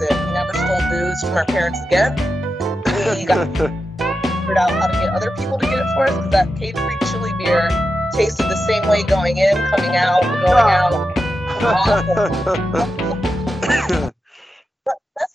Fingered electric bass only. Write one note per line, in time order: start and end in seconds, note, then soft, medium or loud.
0.10 0.44 D2 medium
0.53 0.73 C#2 medium
0.79 1.13 D2 medium
1.22 1.42 F#2 medium
1.48 1.82 D2 medium
1.92 2.11 D2 medium
2.17 2.51 G2 medium
2.60 2.80 G2 medium
2.86 3.20 A2 medium
3.28 3.49 G1 medium
3.54 3.89 A1 medium
3.99 4.19 A1 medium
4.24 4.58 E2 medium
4.69 4.88 E2 medium
4.93 5.27 G2 medium
5.38 5.57 G2 medium
5.62 5.96 E2 medium
6.07 6.26 E2 medium
6.31 6.65 C#2 medium
6.77 6.96 C#2 medium
7.02 7.35 A1 medium
7.45 7.64 A1 medium
7.70 8.04 D2 medium
8.13 8.33 D2 medium
8.39 8.73 E2 medium
8.83 9.03 E2 medium
9.09 9.42 D2 medium
9.52 9.72 D2 medium
9.79 10.12 A2 medium
10.22 10.41 A2 medium
10.47 10.80 G1 medium
10.91 11.10 F2 medium
11.16 11.50 D2 medium
11.59 11.79 G1 medium
11.85 12.19 A1 medium
12.29 12.49 C#2 medium
12.54 12.88 A1 medium
12.97 13.17 A1 medium
13.23 13.57 D2 medium
13.67 13.87 D2 medium
13.93 14.08 E2 medium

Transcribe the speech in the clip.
it. We never stole booze from our parents again. We got figured out how to get other people to get it for us because that Cave Creek chili beer tasted the same way going in, coming out, going out. Best